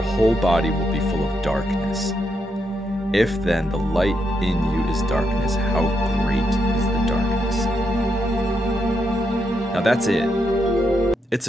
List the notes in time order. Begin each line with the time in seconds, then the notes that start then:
Already playing: G1 G3 G4 A#4 D5 F5 A#5 D6
0.51 G5
2.36 G1 A#3 A#4
2.85 G4
3.74 A5
3.91 A#3
4.03 C6
4.18 A5
5.13 D5
5.66 F5
9.73 G1
10.20 G4
10.48 A#4
10.66 F4
10.76 C5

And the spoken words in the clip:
whole body will be full of darkness. If then the light in you is darkness, how great is the darkness? Now that's it. It's